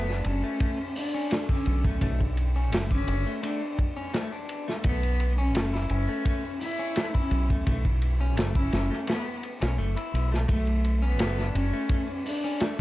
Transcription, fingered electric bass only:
0.00 0.21 F#1 medium
0.25 0.42 F#1 medium
1.67 1.98 B1 medium
2.01 2.72 B1 medium
2.72 3.04 F#1 medium
3.08 3.24 F#1 medium
4.85 5.55 B1 medium
5.55 5.86 F#1 medium
5.90 6.06 F#1 medium
7.31 7.62 B1 medium
7.67 8.37 B1 medium
8.37 8.68 F#1 medium
8.73 8.89 F#1 medium
9.62 9.76 B1 medium
9.78 9.95 F#1 medium
10.14 10.45 B1 medium
10.49 11.20 B1 medium
11.20 11.51 F#1 medium
11.55 11.71 F#1 medium

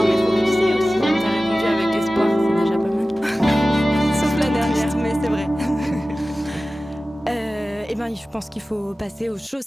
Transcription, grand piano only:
0.00 3.38 A1 medium
0.00 3.38 A2 medium
0.00 1.00 G3 medium
0.00 1.00 A3 medium
0.00 1.00 C#4 medium
0.00 3.43 E4 medium
1.00 2.11 G3 soft
1.00 2.11 A3 soft
1.00 2.11 C#4 soft
1.00 2.11 G4 medium
2.16 3.34 G3 soft
2.16 3.34 A3 soft
2.16 3.35 C#4 soft
2.16 3.35 G4 soft
3.40 8.03 D2 soft
3.40 8.00 F#3 soft
3.40 8.02 A3 soft
3.40 8.03 B3 soft
3.44 8.05 D4 medium

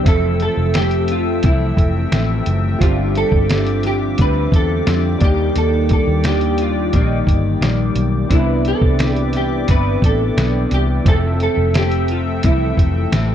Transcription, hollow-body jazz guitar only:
0.08 0.41 A4 loud
0.42 0.77 A4 medium
0.77 1.11 G4 medium
1.11 1.45 F4 medium
1.46 2.44 E4 medium
2.83 3.17 F4 medium
3.17 3.86 A4 loud
3.87 3.95 G4 loud
4.21 4.55 B4 loud
4.56 5.24 A4 medium
5.24 5.55 G4 loud
5.58 5.92 A4 loud
5.93 6.24 A4 medium
6.27 6.61 G4 medium
6.62 6.96 F4 medium
6.96 7.94 D#4 medium
8.33 8.67 E4 medium
8.68 9.15 A4 loud
9.15 9.31 G4 loud
9.37 9.70 G4 medium
9.71 10.02 B4 loud
10.05 10.74 A4 medium
10.74 10.83 G4 loud
11.08 11.17 A4 loud
11.43 11.77 A4 loud
11.77 12.08 G4 medium
12.11 12.20 F4 medium
12.46 13.34 E4 medium

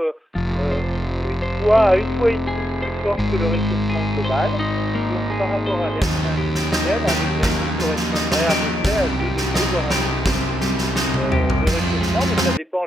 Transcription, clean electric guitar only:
0.35 2.13 F3 soft
0.71 1.41 C5 soft
1.42 2.81 C5 medium
1.77 3.19 C4 soft
2.47 3.19 G#4 medium
2.82 3.18 C5 medium
3.18 4.95 G#3 medium
3.54 4.23 C5 soft
3.89 5.29 G#4 medium
4.25 5.65 C5 medium
4.59 6.72 D#4 medium
4.95 6.01 A#3 medium
5.30 6.01 G#4 soft
5.66 6.02 C5 soft
6.01 7.78 D#3 medium
6.37 7.07 G4 medium
6.72 8.12 D#4 soft
7.07 8.48 G4 medium
7.44 8.85 A#3 medium
7.79 8.85 F3 medium
8.13 8.84 D#4 medium
8.49 9.19 G4 medium
8.84 10.61 C3 medium
9.20 9.89 G4 medium
9.54 10.95 D#4 medium
9.90 11.30 G4 medium
10.26 11.67 C4 medium
10.61 11.66 G3 medium
10.96 11.67 D#4 medium
11.32 11.67 G4 medium
11.67 12.57 F3 medium
12.01 12.57 G#3 medium
12.37 12.57 C4 medium

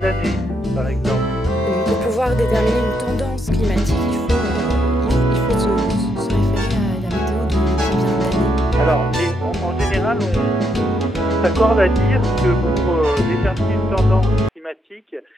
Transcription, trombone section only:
3.89 4.26 G#3 medium
3.89 4.26 B3 medium
3.89 4.26 C#4 medium
3.89 4.26 E4 medium
4.29 4.52 D#3 medium
4.29 4.53 G#3 medium
4.29 4.53 B3 medium
4.29 4.53 F#4 medium
4.55 5.09 E3 medium
4.55 5.09 B3 medium
4.55 5.08 C#4 medium
4.55 5.09 G#4 medium
5.09 5.49 G#3 medium
5.09 5.49 C#4 medium
5.09 5.49 E4 medium
5.09 5.49 B4 loud
5.50 5.90 G3 medium
5.50 5.90 C#4 medium
5.50 5.90 E4 medium
5.50 5.90 A4 loud
6.15 6.22 E3 medium
6.15 6.22 A#3 medium
6.15 6.22 C#4 medium
6.15 6.22 G4 medium
6.29 6.67 G3 medium
6.29 6.67 A#3 medium
6.29 6.67 C#4 medium
6.29 6.67 E4 medium
7.05 7.10 F4 medium
7.11 7.52 E3 medium
7.11 7.51 A3 medium
7.11 7.51 C#4 medium
7.11 7.51 F#4 loud
7.51 7.75 F#3 medium
7.51 7.76 C#4 medium
7.51 7.75 E4 medium
7.51 7.76 G#4 medium
7.79 8.33 F#3 medium
7.79 8.33 C#4 medium
7.79 8.31 E4 medium
7.79 8.33 A4 medium
8.32 8.72 A3 medium
8.32 8.72 E4 medium
8.32 8.72 F#4 medium
8.32 8.72 D5 loud
8.73 9.10 A3 medium
8.73 9.10 D4 medium
8.73 9.10 F#4 loud
8.73 9.10 B4 loud
9.40 9.53 F#3 medium
9.40 9.53 B3 medium
9.40 9.53 D4 medium
9.40 9.53 A4 medium
9.56 9.95 E3 medium
9.56 9.95 B3 medium
9.56 9.95 D4 medium
9.56 9.95 F#4 medium
10.35 10.72 E3 medium
10.35 10.72 B3 medium
10.35 10.72 C#4 medium
10.35 10.72 G#4 medium
10.74 10.99 D#3 medium
10.74 10.98 G#3 medium
10.74 10.98 B3 medium
10.74 10.98 F#4 medium
10.99 11.07 E3 medium
10.99 11.07 B3 medium
10.99 11.07 C#4 medium
10.99 11.06 G#4 medium
11.15 11.53 G#3 medium
11.15 11.52 C#4 medium
11.15 11.52 E4 medium
11.15 11.52 B4 loud
11.55 11.79 E3 medium
11.55 11.79 B3 medium
11.55 11.79 C#4 medium
11.55 11.79 A4 medium
11.81 12.21 F#3 medium
11.81 12.21 B3 medium
11.81 12.21 D4 medium
11.81 12.21 G#4 loud
12.21 12.62 G#3 medium
12.21 12.62 D4 medium
12.21 12.62 F#4 medium
12.21 12.62 B4 loud
12.63 13.00 G#3 medium
12.63 13.00 C#4 medium
12.63 13.00 F4 medium
12.63 13.00 B4 medium
13.58 13.95 G#3 medium
13.58 13.95 A3 medium
13.58 13.94 C#4 medium
13.58 13.95 E4 medium
13.95 14.20 E3 medium
13.95 14.20 A3 medium
13.95 14.21 C#4 medium
13.95 14.22 F#4 medium
14.21 14.49 E3 medium
14.21 14.49 A3 medium
14.21 14.49 C#4 medium
14.21 14.49 G#4 medium

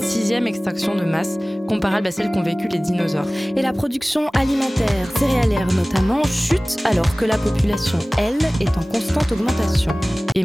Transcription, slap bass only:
4.35 4.45 A#1 loud
4.76 4.85 A#1 medium
5.16 5.64 A#1 medium
5.70 5.80 F2 medium
6.24 6.43 A#1 medium
6.51 6.61 A#1 loud
6.92 7.01 A#1 medium
7.32 7.80 A#1 medium
7.86 7.96 F2 medium
8.40 8.60 A#1 medium
8.67 8.77 D#2 loud
9.09 9.18 D#2 medium
9.48 9.96 D#2 medium
10.02 10.12 A#1 medium

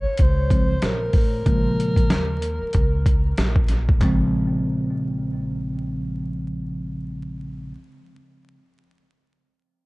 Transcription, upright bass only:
0.05 muted upright bass stroke soft
0.19 0.79 C#2 medium
0.82 1.12 A#1 medium
1.14 1.44 A1 medium
1.46 2.06 A#1 medium
2.10 2.58 D#2 medium
2.61 muted upright bass stroke soft
2.75 3.34 C#2 medium
3.38 3.98 A#1 medium
4.01 7.73 A#1 medium

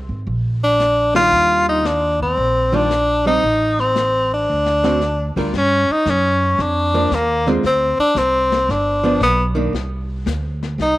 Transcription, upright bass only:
0.09 0.25 G#1 medium
0.27 1.28 A#1 medium
1.32 2.33 D#2 medium
2.37 3.39 A#1 medium
3.43 4.44 A1 medium
4.50 5.33 D2 medium
5.36 5.52 D2 medium
5.53 5.86 G2 medium
5.89 muted upright bass stroke soft
6.06 6.57 F#2 medium
6.58 7.10 F2 medium
7.11 7.62 D#2 medium
7.63 7.97 D2 medium
7.99 muted upright bass stroke soft
8.15 8.67 C2 medium
8.68 9.20 G1 medium
9.21 9.72 B1 medium
9.73 10.25 C2 medium
10.26 10.77 D2 medium
10.78 10.98 C2 medium

